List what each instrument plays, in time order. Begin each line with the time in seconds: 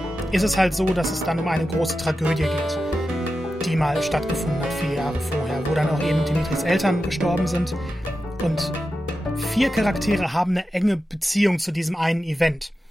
Already playing: upright bass A1, baritone saxophone E3, tenor saxophone E4
0.02 grand piano F#3 F#4 A4, high conga
0.18 upright bass F#1, high bongo, low bongo, high conga, high timbale, low timbale
0.36 grand piano C#3 C#4 C#5, high conga, high timbale
0.53 high bongo, high conga, high timbale, claves
0.71 grand piano E3 E4 F#4, high conga
0.87 high bongo, high conga, high timbale, low timbale, claves
1.04 upright bass B1, grand piano D#3 D#4 D#5, high bongo, high timbale
1.21 grand piano F#3 F#4 A4, high bongo, high timbale
1.38 grand piano F#3 F#4 A4, high bongo, high conga, low timbale
1.55 upright bass E2, high bongo, low bongo, high conga, low timbale, claves
1.72 grand piano E3 E4 E5, high bongo, high conga, low timbale
1.90 grand piano E3 E4 E5, high bongo, high conga, high timbale
2.07 high conga, high timbale, claves
2.24 baritone saxophone E3, grand piano G3 G4 B4, tenor saxophone E4, high bongo, high conga, low timbale
2.41 upright bass E2, baritone saxophone D3, tenor saxophone D4, high timbale
2.58 grand piano E3 E4 E5, high bongo, high conga, high timbale, claves
2.76 grand piano G3 G4 B4, high conga
2.92 upright bass E2, baritone saxophone C3, tenor saxophone C4, high bongo, low bongo, high conga, high timbale, low timbale
3.08 baritone saxophone B2, grand piano E3 E4 E5, tenor saxophone B3, high conga, high timbale
3.26 high bongo, high conga, high timbale, claves
3.44 grand piano G3 G4 B4, high conga
3.61 high bongo, high conga, high timbale, low timbale, claves
3.77 upright bass B1, grand piano E3 E4 E5, high bongo
3.93 baritone saxophone D3, grand piano G3 G4 B4, tenor saxophone D4, high bongo, high conga, high timbale
4.10 upright bass B1, baritone saxophone A2, grand piano G3 G4, tenor saxophone A3, high bongo, high conga
4.14 grand piano B4
4.29 upright bass A1, high bongo, low bongo, high conga, high timbale, low timbale, claves
4.44 baritone saxophone B2, grand piano E3 E4 E5, tenor saxophone B3, high bongo, high conga
4.61 baritone saxophone C#3, grand piano E3 E5, tenor saxophone C#4, high bongo, high conga, high timbale
4.65 grand piano E4
4.81 high conga, high timbale, claves
4.95 baritone saxophone B2, grand piano G3 G4 A4, tenor saxophone B3, high bongo, high conga, low timbale
5.14 upright bass E2, high timbale
5.29 baritone saxophone A2, grand piano E3 E4 E5, tenor saxophone A3, high bongo, high conga, high timbale, claves
5.47 baritone saxophone B2, grand piano G3 G4 A4, tenor saxophone B3, high conga
5.64 upright bass D2, baritone saxophone C#3, tenor saxophone C#4, high bongo, low bongo, high conga, high timbale, low timbale
5.83 grand piano D3 D4 D5, high conga, high timbale
5.99 baritone saxophone D3, tenor saxophone D4, high bongo, high conga, high timbale, claves
6.18 grand piano F#3 F#4 A4, high conga, high timbale
6.33 baritone saxophone E3, tenor saxophone E4, high bongo, high conga, claves
6.51 upright bass A1, baritone saxophone C#3, grand piano E3 E4 E5, tenor saxophone C#4, high bongo, high timbale
6.69 grand piano G3 G4 A4, high bongo, high conga, low timbale
6.86 grand piano G3 G4 A4, high bongo, high conga, low timbale
7.03 upright bass D2, high bongo, low bongo, high conga, claves
7.20 grand piano D3 D4 D5, high bongo, high conga, low timbale
7.37 grand piano D3 D4 D5, tenor saxophone B3, high bongo, high conga, high timbale
7.55 high timbale, claves
7.72 grand piano F#3 F#4 A4, tenor saxophone C4, high bongo, high conga, low timbale
7.88 upright bass A1, high timbale
8.05 grand piano D3 D4 D5, high bongo, high conga, low conga, high timbale, claves
8.23 grand piano F#3 F#4 A4, high conga
8.39 upright bass D2, tenor saxophone D4, high bongo, low bongo, high conga, high timbale, low timbale
8.57 grand piano D3 D4 D5, high conga, high timbale
8.74 tenor saxophone E4, high bongo, high conga, high timbale, claves
8.91 grand piano F#3 F#4 A4, high conga
9.08 high bongo, high conga, high timbale, low timbale, claves
9.25 upright bass A1, grand piano D3 D4 D5, high bongo
9.42 grand piano F#3 F#4 A4, tenor saxophone E4, high bongo, high conga, high timbale
9.59 upright bass A1, grand piano F#3 F#4 A4, tenor saxophone C4, high bongo, high conga
9.76 upright bass G1, tenor saxophone A3, high bongo, low bongo, high conga, high timbale, low timbale, claves
9.93 grand piano D3 D4 D5, tenor saxophone F#3, high bongo, high conga
10.11 grand piano D3 D4 D5, tenor saxophone F3, high bongo, high conga, high timbale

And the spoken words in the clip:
ist es halt so, dass es dann um eine große Tragödie geht, die mal stattgefunden hat, vier Jahre vorher, wo dann auch eben Dimitris Eltern gestorben sind. Und vier Charaktere haben eine enge Beziehung zu diesem einen Event,